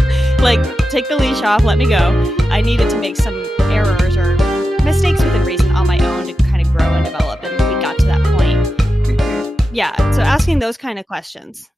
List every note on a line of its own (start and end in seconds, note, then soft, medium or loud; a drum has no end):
0.00 0.34 C2 medium
0.00 0.39 C5 loud
0.24 closed hi-hat soft
0.38 0.61 D#2 medium
0.38 0.60 G3 medium
0.38 0.65 C4 medium
0.38 0.60 C4 medium
0.38 0.65 D#4 medium
0.38 0.60 D#4 medium
0.38 0.65 G4 medium
0.38 0.61 G4 medium
0.38 0.66 C5 medium
0.38 0.63 C5 medium
0.38 kick medium
0.38 closed hi-hat medium
0.38 tambourine medium
0.38 high woodblock medium
0.64 0.79 A#4 medium
0.64 closed hi-hat medium
0.79 1.17 C5 loud
0.79 kick medium
0.79 cross-stick loud
0.79 closed hi-hat medium
1.05 closed hi-hat soft
1.18 1.40 G3 medium
1.18 1.45 C4 medium
1.18 1.40 C4 medium
1.18 1.45 D#4 medium
1.18 1.40 D#4 medium
1.18 1.46 G4 medium
1.18 1.41 G4 medium
1.18 1.30 A#4 medium
1.18 1.46 C5 loud
1.18 kick loud
1.18 closed hi-hat medium
1.18 tambourine medium
1.45 closed hi-hat soft
1.59 1.94 D2 medium
1.59 2.00 G#4 loud
1.59 kick loud
1.59 closed hi-hat medium
1.84 closed hi-hat medium
1.84 high woodblock medium
1.99 2.22 A#1 medium
1.99 2.20 F3 medium
1.99 2.20 G#3 medium
1.99 2.25 D4 medium
1.99 2.21 D4 medium
1.99 2.26 F4 medium
1.99 2.40 F4 medium
1.99 2.26 G#4 medium
1.99 2.21 G#4 medium
1.99 2.26 D5 medium
1.99 kick medium
1.99 closed hi-hat medium
1.99 tambourine medium
2.25 closed hi-hat soft
2.39 2.75 G#1 medium
2.39 2.79 A#4 medium
2.39 kick loud
2.39 cross-stick loud
2.39 closed hi-hat medium
2.64 muted clean electric guitar stroke medium
2.64 closed hi-hat soft
2.78 3.00 F3 medium
2.78 3.00 G#3 medium
2.78 3.05 D4 medium
2.78 3.00 D4 medium
2.78 3.06 F4 medium
2.78 2.90 G#4 medium
2.78 3.06 G#4 medium
2.78 3.01 G#4 medium
2.78 3.06 D5 medium
2.78 kick medium
2.78 open hi-hat medium
2.78 tambourine medium
2.78 high woodblock medium
3.04 closed hi-hat soft
3.19 3.86 A#4 medium
3.19 kick loud
3.19 closed hi-hat medium
3.44 closed hi-hat soft
3.58 3.95 G1 loud
3.58 3.80 G3 medium
3.58 3.80 A#3 medium
3.58 3.85 D4 medium
3.58 3.81 D4 medium
3.58 3.85 G4 medium
3.58 3.81 G4 medium
3.58 3.86 A#4 medium
3.58 3.86 D5 loud
3.58 kick loud
3.58 closed hi-hat medium
3.58 tambourine soft
3.58 high woodblock medium
3.85 4.39 F4 medium
3.85 closed hi-hat medium
3.99 4.35 F1 medium
3.99 kick loud
3.99 cross-stick loud
3.99 closed hi-hat medium
4.24 closed hi-hat soft
4.39 4.60 G3 medium
4.39 4.61 A#3 medium
4.39 4.65 D4 medium
4.39 4.61 D4 medium
4.39 4.66 G4 medium
4.39 4.79 G4 medium
4.39 4.61 G4 medium
4.39 4.63 A#4 medium
4.39 4.63 D5 loud
4.39 kick loud
4.39 open hi-hat medium
4.39 tambourine medium
4.65 4.70 A#4 soft
4.65 4.70 D5 soft
4.65 closed hi-hat medium
4.79 5.15 F1 loud
4.79 5.20 G4 medium
4.79 kick loud
4.79 closed hi-hat medium
5.05 closed hi-hat soft
5.05 high woodblock medium
5.19 5.42 G#1 medium
5.19 5.41 G#3 medium
5.19 5.46 C4 medium
5.19 5.41 C4 medium
5.19 5.46 F4 medium
5.19 5.96 F4 medium
5.19 5.41 F4 medium
5.19 5.46 G#4 medium
5.19 5.41 G#4 medium
5.19 5.46 C5 medium
5.19 kick medium
5.19 open hi-hat medium
5.19 tambourine soft
5.45 closed hi-hat soft
5.59 5.95 C2 medium
5.59 kick loud
5.59 cross-stick loud
5.59 closed hi-hat medium
5.85 muted clean electric guitar stroke soft
5.85 closed hi-hat medium
5.99 6.21 G#3 medium
5.99 6.25 C4 medium
5.99 6.21 C4 medium
5.99 6.26 F4 medium
5.99 6.21 F4 medium
5.99 6.26 G#4 medium
5.99 6.21 G#4 medium
5.99 6.26 C5 medium
5.99 kick medium
5.99 open hi-hat medium
5.99 tambourine medium
6.25 closed hi-hat medium
6.39 6.75 C2 loud
6.39 kick loud
6.39 closed hi-hat medium
6.64 closed hi-hat soft
6.79 7.02 D#2 medium
6.79 7.00 G3 medium
6.79 7.05 C4 medium
6.79 7.01 C4 medium
6.79 7.06 D#4 medium
6.79 7.01 D#4 medium
6.79 7.06 G4 medium
6.79 7.01 G4 medium
6.79 7.06 C5 medium
6.79 7.03 F5 loud
6.79 kick loud
6.79 closed hi-hat medium
6.79 tambourine medium
6.79 high woodblock medium
7.05 7.18 D#5 medium
7.05 muted clean electric guitar stroke soft
7.05 closed hi-hat medium
7.19 7.26 D#5 loud
7.19 kick loud
7.19 cross-stick loud
7.19 closed hi-hat loud
7.44 7.84 C5 medium
7.44 closed hi-hat soft
7.59 7.80 G3 medium
7.59 7.85 C4 medium
7.59 7.80 C4 medium
7.59 7.86 D#4 medium
7.59 7.81 D#4 medium
7.59 7.86 G4 medium
7.59 7.81 G4 medium
7.59 7.86 C5 medium
7.59 kick loud
7.59 closed hi-hat medium
7.59 tambourine medium
7.84 8.25 A#4 medium
7.84 closed hi-hat soft
7.99 8.35 D2 loud
7.99 kick loud
7.99 closed hi-hat medium
8.25 8.62 G#4 medium
8.25 closed hi-hat medium
8.25 high woodblock medium
8.39 8.62 A#1 medium
8.39 8.60 F3 medium
8.39 8.61 G#3 medium
8.39 8.65 D4 medium
8.39 8.61 D4 medium
8.39 8.66 F4 medium
8.39 8.61 F4 medium
8.39 8.66 G#4 medium
8.39 8.66 D5 loud
8.39 kick medium
8.39 closed hi-hat medium
8.39 tambourine medium
8.65 closed hi-hat medium
8.79 9.15 G#1 medium
8.79 kick loud
8.79 cross-stick loud
8.79 closed hi-hat medium
9.04 muted clean electric guitar stroke medium
9.04 closed hi-hat medium
9.19 9.40 F3 medium
9.19 9.40 G#3 medium
9.19 9.45 D4 medium
9.19 9.40 D4 medium
9.19 9.46 F4 medium
9.19 9.41 F4 medium
9.19 9.46 G#4 medium
9.19 9.46 D5 medium
9.19 kick medium
9.19 open hi-hat medium
9.19 tambourine medium
9.44 closed hi-hat medium
9.59 kick loud
9.59 cross-stick medium
9.59 closed hi-hat medium
9.84 closed hi-hat soft
9.98 10.34 G1 medium
9.98 10.20 G3 medium
9.98 10.20 A#3 medium
9.98 10.25 D4 medium
9.98 10.21 D4 medium
9.98 10.25 G4 medium
9.98 10.21 G4 medium
9.98 10.25 A#4 medium
9.98 10.26 D5 loud
9.98 kick medium
9.98 closed hi-hat medium
9.98 tambourine soft
9.98 high woodblock medium
10.24 closed hi-hat medium
10.39 10.61 F1 loud
10.39 kick loud
10.39 cross-stick loud
10.39 closed hi-hat loud